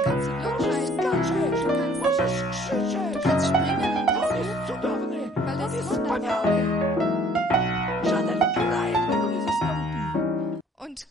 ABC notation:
X:1
M:4/4
L:1/16
Q:"Swing" 1/4=113
K:B
V:1 name="Upright piano"
B2 A2 G2 F2 (3E2 =G2 _B2 =d2 c2- | c2 z4 z =d ^d e f =g ^g =g f d- | d8- d z4 z e2 | d2 c2 e2 ^e2 f2 B2 d2 f2 |
g2 =a2 ^a2 a6 z4 |]
V:2 name="Upright piano" clef=bass
C,,4 [E,B,CD]2 z2 [=C,,E,]4 [E,_B,=C=D]2 z2 | B,,,4 [G,B,D]2 z2 [F,,,F,,]4 [G,B,D]2 z2 | B,,,4 [=A,B,CD]2 z2 F,,,4 [A,B,CD]2 z2 | [E,,G,]4 [E,F,G,A,D]2 z2 B,,,4 [E,F,G,A,D]2 z2 |
[A,,,A,,]4 [G,A,C]2 z2 D,,4 [E,=G,CD]2 z2 |]